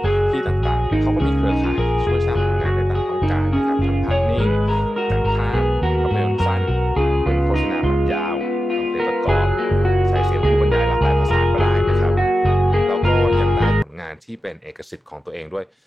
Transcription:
0.00 0.27 F#1 medium
0.00 0.66 F#4 soft
0.04 2.36 F#3 medium
0.04 0.33 G#4 medium
0.04 0.63 G#4 soft
0.33 0.87 F#4 medium
0.47 0.62 F#1 medium
0.62 0.85 A#1 medium
0.62 1.20 G#4 medium
0.91 1.14 G#1 medium
0.91 3.22 A#3 medium
0.91 1.21 D#4 medium
1.20 1.49 C#2 medium
1.20 1.75 C#4 medium
1.20 1.77 G#4 medium
1.49 1.72 B1 medium
1.49 1.64 D#4 medium
1.64 2.07 F4 soft
1.78 2.01 A#1 medium
1.78 2.37 G#4 medium
1.78 2.08 A#4 medium
2.07 2.30 F1 medium
2.07 2.65 F4 medium
2.07 2.65 G#4 medium
2.36 2.59 F#1 loud
2.36 4.38 F#3 medium
2.36 2.95 G#4 medium
2.64 2.99 F#1 medium
2.64 3.24 F#4 medium
2.95 3.53 G#4 medium
3.22 3.56 F#1 loud
3.22 4.71 A#3 medium
3.22 3.52 D#4 medium
3.52 4.05 C#4 medium
3.52 4.10 G#4 medium
3.79 4.02 F#1 medium
3.79 4.44 F4 medium
4.08 4.31 F1 medium
4.08 4.68 G#4 medium
4.08 4.39 C#5 medium
4.37 4.83 G#1 loud
4.37 4.68 G#3 medium
4.37 4.82 B4 medium
4.68 7.83 G#3 medium
4.68 5.24 A#4 medium
4.82 4.96 A#4 medium
4.96 6.09 F#4 medium
4.96 5.49 A#4 medium
5.10 5.21 G#1 medium
5.24 5.47 G#1 medium
5.24 5.82 A#4 medium
5.53 5.76 B1 medium
5.53 7.26 B3 medium
5.53 5.80 G#4 medium
5.82 6.05 D#2 medium
5.82 6.40 F#4 medium
5.82 6.37 A#4 medium
6.11 6.34 G#2 medium
6.11 6.66 F#4 medium
6.38 6.63 F#2 medium
6.38 7.02 A#4 medium
6.38 6.96 A#4 medium
6.67 6.91 B1 medium
6.67 6.97 F#4 medium
6.96 7.20 C#2 loud
6.96 9.27 C#3 medium
6.96 7.55 F4 medium
6.96 7.23 G#4 medium
7.26 7.60 C#2 medium
7.26 8.39 B3 medium
7.26 7.53 F4 medium
7.54 7.84 D#4 medium
7.54 8.10 F4 medium
7.83 8.06 C#2 medium
7.83 9.29 G#3 medium
7.83 8.95 F4 medium
8.11 8.70 F4 medium
8.41 8.98 B3 medium
8.70 10.71 F4 medium
8.99 9.33 B3 medium
8.99 9.26 A#4 medium
9.27 9.51 F#1 loud
9.27 11.58 F#3 medium
9.27 9.82 G#4 loud
9.59 10.44 A#3 medium
9.71 10.40 F#1 medium
9.85 10.39 F#4 medium
10.16 11.01 G#4 medium
10.43 10.72 C#2 loud
10.43 11.87 A#3 medium
10.43 10.70 G#4 loud
10.72 10.95 A#1 medium
10.72 11.27 F4 medium
10.72 11.25 A#4 loud
11.01 11.24 C#2 medium
11.01 12.45 G#4 medium
11.28 11.53 F1 medium
11.28 12.15 F4 medium
11.28 11.57 A#4 loud
11.58 11.81 F#1 loud
11.58 13.61 F#3 medium
11.58 12.13 G#4 loud
11.87 12.22 F#1 loud
11.87 12.72 A#3 medium
12.17 12.73 F#4 loud
12.45 12.79 F#1 loud
12.45 13.32 G#4 medium
12.73 13.82 A#3 medium
12.73 13.03 G#4 loud
13.03 13.26 F#1 loud
13.03 13.66 F4 medium
13.03 13.57 A#4 loud
13.31 13.54 F#1 loud
13.31 13.82 G#4 medium
13.60 13.82 G#1 loud
13.60 13.82 G#3 medium
13.60 13.82 A#4 loud

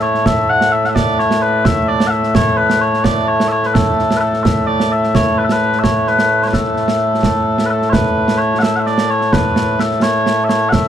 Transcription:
0.00 10.88 A2 medium
0.00 10.88 A3 medium
0.00 0.26 C#5 medium
0.14 snare soft
0.26 0.50 E5 loud
0.26 concert bass drum medium
0.26 snare medium
0.50 0.72 F#5 loud
0.61 snare medium
0.72 0.85 E5 loud
0.84 0.89 F#5 medium
0.84 snare soft
0.89 0.95 E5 medium
0.95 1.19 D5 loud
0.95 concert bass drum medium
0.95 snare medium
1.19 1.42 C#5 medium
1.19 snare soft
1.31 snare medium
1.42 1.65 B4 medium
1.65 1.88 E5 loud
1.65 concert bass drum medium
1.65 snare loud
1.88 2.07 D5 medium
2.00 snare medium
2.07 2.35 E5 loud
2.07 2.10 F#5 loud
2.23 snare soft
2.35 2.57 C#5 loud
2.35 concert bass drum medium
2.35 snare loud
2.57 2.81 B4 medium
2.70 snare medium
2.81 3.04 C#5 medium
2.94 snare soft
3.04 3.28 D5 medium
3.04 concert bass drum medium
3.04 snare loud
3.28 3.48 C#5 medium
3.40 snare medium
3.48 3.66 C#5 loud
3.48 3.52 E5 loud
3.63 3.74 B4 medium
3.63 snare soft
3.74 4.17 A4 medium
3.74 concert bass drum medium
3.74 snare loud
3.99 snare soft
4.11 snare medium
4.17 4.43 A4 medium
4.17 4.20 B4 medium
4.34 snare soft
4.43 4.67 E5 medium
4.43 concert bass drum medium
4.43 snare loud
4.67 4.92 D5 loud
4.80 snare medium
4.92 5.15 E5 medium
5.03 snare soft
5.15 5.38 C#5 loud
5.15 concert bass drum medium
5.15 snare loud
5.38 5.44 B4 medium
5.44 5.52 A4 medium
5.49 5.79 B4 medium
5.49 snare medium
5.72 snare soft
5.79 5.83 E5 medium
5.83 6.08 C#5 medium
5.83 concert bass drum soft
5.83 snare medium
6.07 6.43 B4 medium
6.07 snare soft
6.19 snare medium
6.42 6.47 C#5 soft
6.42 snare soft
6.47 6.53 B4 soft
6.53 7.66 A4 medium
6.53 concert bass drum soft
6.53 snare medium
6.76 snare soft
6.88 snare medium
7.23 concert bass drum soft
7.23 snare medium
7.58 snare medium
7.66 7.70 B4 medium
7.70 7.89 A4 medium
7.82 snare soft
7.89 8.38 B4 medium
7.89 7.93 C#5 medium
7.89 concert bass drum medium
7.89 snare medium
8.28 snare medium
8.38 8.59 C#5 medium
8.59 8.76 E5 medium
8.59 8.62 F#5 medium
8.63 snare medium
8.76 8.87 E5 medium
8.76 8.80 F#5 medium
8.86 9.10 D5 loud
8.86 snare soft
8.98 snare medium
9.10 9.33 C#5 medium
9.21 snare soft
9.33 9.80 B4 medium
9.33 concert bass drum medium
9.33 snare medium
9.56 snare medium
9.79 10.02 A4 medium
9.79 snare medium
9.91 snare soft
10.02 10.44 C#5 medium
10.02 snare loud
10.26 snare medium
10.44 10.49 E5 medium
10.49 10.69 C#5 medium
10.49 snare medium
10.69 10.88 E5 medium
10.69 10.72 F#5 medium
10.69 concert bass drum medium
10.69 snare medium

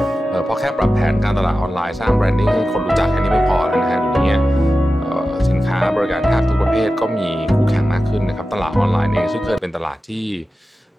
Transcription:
0.00 0.83 C#4 medium
0.00 0.83 D#4 medium
0.00 0.83 C#5 loud
0.00 0.83 D#5 loud
0.81 1.61 G#1 medium
0.81 2.06 F#3 medium
0.81 2.06 B3 medium
1.93 muted upright bass stroke medium
2.06 2.46 G#1 medium
2.06 2.44 F#3 soft
2.06 2.46 B3 medium
2.06 2.45 D#4 medium
2.06 2.49 B4 medium
2.47 2.87 D#4 medium
2.47 2.90 D#5 loud
2.76 muted upright bass stroke soft
2.89 3.55 F#1 medium
2.89 3.29 E4 medium
2.89 3.32 E5 loud
3.31 3.71 F#4 medium
3.31 3.70 F#5 loud
3.73 4.13 B3 medium
3.73 4.16 B4 loud
4.15 4.94 C#2 loud
4.15 5.78 C#4 medium
4.15 5.86 C#5 loud
4.56 7.44 E3 medium
4.56 7.44 B3 medium
5.26 muted upright bass stroke soft
5.40 5.79 B1 medium
5.82 6.21 D#4 medium
5.82 6.24 D#5 loud
6.10 muted upright bass stroke soft
6.24 6.63 B1 medium
6.24 6.63 E4 medium
6.24 6.65 E5 medium
6.66 7.31 E4 medium
6.66 7.30 E5 medium
7.48 8.27 G#1 loud
7.48 9.58 F#3 medium
7.48 8.74 B3 medium
7.48 9.16 D#4 medium
8.59 muted upright bass stroke medium
8.73 9.12 G#1 medium
8.73 9.13 B3 medium
8.73 9.17 B4 medium
9.17 9.58 D#4 medium
9.17 9.58 D#5 loud
9.42 muted upright bass stroke medium

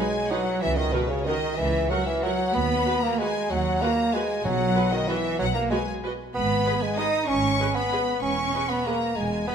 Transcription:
0.00 0.30 G#3 medium
0.00 0.32 G#3 medium
0.00 0.30 G#5 medium
0.30 0.63 F#3 medium
0.30 0.62 F#3 medium
0.30 0.39 D#4 medium
0.30 0.39 B4 medium
0.30 0.38 F#5 soft
0.30 0.62 F#5 medium
0.62 0.88 C#2 medium
0.62 0.79 E3 medium
0.62 0.77 E3 medium
0.62 0.77 E5 medium
0.77 0.93 D#3 medium
0.77 0.94 D#3 medium
0.77 0.93 D#5 medium
0.93 1.11 B2 medium
0.93 1.10 B2 medium
0.93 1.01 F#4 medium
0.93 1.01 A#4 medium
0.93 1.10 B4 medium
0.93 1.01 F#5 medium
1.09 1.27 C#3 medium
1.09 1.26 C#5 medium
1.26 1.56 D#3 medium
1.26 1.58 D#3 medium
1.26 1.35 F#4 medium
1.26 1.35 A#4 medium
1.26 1.57 D#5 medium
1.26 1.34 F#5 medium
1.57 1.85 C#2 medium
1.57 1.91 E3 medium
1.57 1.89 E3 medium
1.57 1.90 E5 medium
1.89 2.06 F#3 medium
1.89 1.97 F#3 medium
1.89 1.99 F#4 medium
1.89 1.99 A#4 medium
1.89 1.98 F#5 medium
1.89 2.06 F#5 medium
2.06 2.25 E3 medium
2.06 2.23 E3 medium
2.06 2.23 E5 medium
2.23 2.54 F#3 medium
2.23 2.32 F#4 medium
2.23 2.31 A#4 medium
2.23 2.54 F#5 medium
2.23 2.32 F#5 medium
2.54 2.81 D#2 medium
2.54 3.04 B3 medium
2.54 3.03 B3 medium
2.54 3.03 B5 medium
2.86 2.94 F#4 medium
2.86 2.94 B4 medium
2.86 2.94 F#5 medium
3.02 3.20 A#3 medium
3.02 3.19 A#3 medium
3.02 3.19 A#5 medium
3.19 3.52 G#3 loud
3.19 3.50 G#3 medium
3.19 3.27 F#4 medium
3.19 3.27 B4 medium
3.19 3.27 F#5 medium
3.19 3.50 G#5 medium
3.50 3.76 D#2 medium
3.50 3.83 F#3 medium
3.50 3.81 F#3 medium
3.50 3.81 F#5 medium
3.81 4.16 A#3 loud
3.81 4.13 A#3 medium
3.81 3.90 F#4 medium
3.81 3.90 B4 medium
3.81 3.90 F#5 medium
3.81 4.14 A#5 medium
4.13 4.45 G#3 medium
4.13 4.44 G#3 medium
4.13 4.22 F#4 medium
4.13 4.22 B4 medium
4.13 4.22 F#5 soft
4.13 4.44 G#5 medium
4.44 4.70 B1 medium
4.44 4.89 B2 medium
4.44 4.92 F#3 medium
4.44 4.94 F#3 medium
4.44 4.92 F#5 medium
4.76 4.84 F#4 medium
4.76 4.84 B4 medium
4.76 4.84 D#5 medium
4.92 5.09 D#3 medium
4.92 5.09 D#5 medium
5.08 5.39 E3 medium
5.08 5.17 F#4 medium
5.08 5.17 B4 medium
5.08 5.16 D#5 medium
5.08 5.40 E5 medium
5.39 5.66 B1 medium
5.39 5.46 F#3 medium
5.39 5.55 F#5 medium
5.54 5.70 A#3 medium
5.54 5.71 A#3 medium
5.54 5.61 A#5 medium
5.70 5.78 G#3 medium
5.70 5.88 G#3 medium
5.70 5.79 F#4 medium
5.70 5.79 B4 medium
5.70 5.79 D#5 medium
5.70 5.87 G#5 medium
6.04 6.12 F#4 medium
6.04 6.12 B4 medium
6.04 6.12 D#5 medium
6.35 6.60 G#1 medium
6.35 6.84 B3 medium
6.35 6.79 B3 medium
6.35 6.79 B5 medium
6.66 6.74 G#4 medium
6.66 6.74 B4 medium
6.66 6.74 D#5 medium
6.82 6.98 G#3 medium
6.82 7.00 G#3 medium
6.82 6.98 G#5 medium
6.97 7.29 D#4 medium
6.97 7.30 D#4 medium
6.97 7.07 G#4 medium
6.97 7.07 B4 medium
6.97 7.06 D#5 medium
6.97 7.28 D#6 medium
7.28 7.54 G#1 medium
7.28 7.77 C#4 medium
7.28 7.76 C#4 medium
7.28 7.74 C#6 medium
7.59 7.68 G#4 medium
7.59 7.68 B4 medium
7.59 7.67 D#5 medium
7.75 8.21 B3 medium
7.75 8.22 B3 medium
7.75 8.21 B5 medium
7.92 8.00 G#4 soft
7.92 8.00 B4 medium
7.92 8.00 D#5 soft
8.22 8.48 E1 medium
8.22 8.71 C#4 medium
8.22 8.69 C#4 medium
8.22 8.69 C#6 medium
8.53 8.62 G#4 medium
8.53 8.62 B4 medium
8.53 8.61 D#5 soft
8.70 8.87 B3 medium
8.70 8.86 B3 medium
8.70 8.86 B5 medium
8.86 9.18 A#3 medium
8.86 9.17 A#3 medium
8.86 8.95 G#4 soft
8.86 8.95 B4 soft
8.86 8.94 D#5 soft
8.86 9.17 A#5 medium
9.16 9.43 E1 medium
9.16 9.47 G#3 medium
9.16 9.48 G#5 medium
9.48 9.54 B3 medium
9.48 9.54 G#4 soft
9.48 9.54 B4 medium
9.48 9.54 D#5 soft
9.48 9.54 B5 medium

